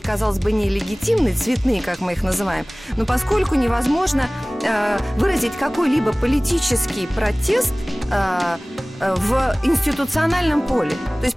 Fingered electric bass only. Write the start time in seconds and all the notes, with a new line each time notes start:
0.05 A1
0.26 E1
1.02 A2
1.19 A1
2.16 E1
2.92 A1
3.08 B1
3.31 F#1
4.06 F#1
4.22 B1
4.99 B1
6.12 B1
6.33 F#1
7.09 F#1
7.26 B1
8.02 B1
9.16 A1
9.38 E1
10.14 A2
10.30 A1
11.06 A1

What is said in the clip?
казалось бы, нелегитимные, цветные, как мы их называем, но поскольку невозможно э, выразить какой-либо политический протест, Э, в институциональном поле. То есть,